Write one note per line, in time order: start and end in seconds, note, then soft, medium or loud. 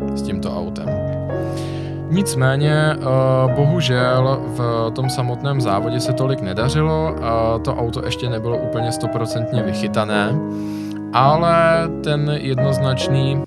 0.00 0.91 C#2 soft
0.00 0.85 G#3 soft
0.00 0.85 C#4 soft
0.00 0.85 G#4 soft
0.00 0.88 E5 medium
0.85 1.29 F#1 soft
0.85 1.31 D#5 medium
1.29 2.57 E3 soft
1.29 2.57 C#4 soft
1.29 2.57 F#4 soft
1.29 2.17 C#5 medium
2.16 3.49 A#4 medium
2.61 3.46 E3 soft
2.61 3.46 C#4 soft
2.61 3.46 F#4 soft
3.48 3.98 B1 medium
3.48 3.98 D#5 medium
3.98 5.53 D#3 soft
3.98 5.54 D#4 soft
3.98 5.54 F#4 soft
3.98 5.05 C#5 medium
5.04 5.81 F#5 medium
5.57 6.55 D#3 soft
5.57 6.55 D#4 soft
5.57 6.56 F#4 soft
5.80 6.07 E5 medium
6.05 6.58 D#5 medium
6.57 7.07 D#2 soft
6.57 8.03 A#4 medium
7.08 8.50 D#3 soft
7.08 8.51 D#4 soft
7.08 8.51 G4 soft
8.02 8.28 B4 soft
8.27 8.54 C#5 soft
8.52 9.54 D#3 soft
8.52 9.54 D#4 soft
8.52 9.55 G4 soft
8.52 8.79 D#5 medium
8.79 9.05 G5 medium
9.04 9.31 E5 medium
9.31 9.58 D#5 medium
9.55 10.09 G#2 soft
9.55 10.12 C#5 medium
10.11 11.21 D#3 soft
10.11 11.21 D#4 soft
10.11 11.21 G#4 soft
10.11 11.23 B4 medium
11.22 11.71 C#2 soft
11.22 12.59 E5 medium
11.73 12.57 E3 soft
11.73 12.57 C#4 soft
11.73 12.57 G#4 soft
12.58 13.02 F#2 medium
12.58 13.02 D#5 medium
13.01 13.44 E3 soft
13.01 13.44 C#4 soft
13.01 13.44 F#4 soft
13.01 13.44 C#5 medium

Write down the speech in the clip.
s tímto autem. Nicméně, uh, bohužel v tom samotném závodě se tolik nedařilo, uh, to auto ještě nebylo úplně stoprocentně vychytané, ale ten jednoznačný